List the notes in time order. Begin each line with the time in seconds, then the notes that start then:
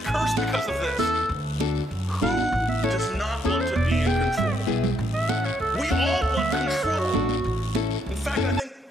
0.06 A1 A5, high conga, long guiro
0.22 high conga
0.37 C#4 E4 A4 F#5, high conga, short guiro
0.52 E5, short guiro
0.68 C#2 C#5, high conga, long guiro
0.84 B4
0.98 E2 C#4 E4 A4, high conga, short guiro
1.14 short guiro
1.29 D2, high conga, long guiro
1.60 D4 F#4 A4, high conga, short guiro
1.75 short guiro
1.91 F#2, high conga, long guiro
2.22 A1 D4 F#4 A4 F#5, high conga, low conga, short guiro
2.37 high conga, short guiro
2.52 A1, high conga, long guiro
2.68 E5, high conga
2.83 C#4 E4 A4 C#5, high conga, short guiro
2.99 A4, short guiro
3.14 C#2, high conga, long guiro
3.44 E2 C#4 E4 A4, high conga, short guiro
3.60 C5, short guiro
3.76 E1 D5, high conga, long guiro
3.91 E5, high conga
4.06 B3 E4 G#4 G5, high conga, short guiro
4.21 short guiro
4.37 G#1 E5, low conga, long guiro
4.53 low conga
4.67 B1 B3 E4 G#4, low conga, short guiro
4.84 low conga, short guiro
4.99 A1, high conga, long guiro
5.14 E5
5.28 C#4 E4 A4 F#5, high conga, short guiro
5.45 C#5, short guiro
5.60 C#2 A4, high conga, long guiro
5.76 E5
5.91 E2 C#4 E4 A4 F#5, high conga, short guiro
6.06 C#5, short guiro
6.21 D2 A4, high conga, long guiro
6.37 E5, high conga, low conga
6.52 D4 F#4 A4 F#5, high conga, short guiro
6.67 C#5, short guiro
6.83 F#2 A4, high conga, long guiro
6.99 F#4
7.14 A1 D4 F#4 A4, high conga, low conga, short guiro
7.29 high conga, short guiro
7.44 A1, high conga, long guiro
7.75 C#4 E4 A4, high conga, short guiro
7.91 short guiro
8.06 C#2, high conga, long guiro
8.36 F#1 C#4 E4 A4, high conga, short guiro
8.52 high conga, short guiro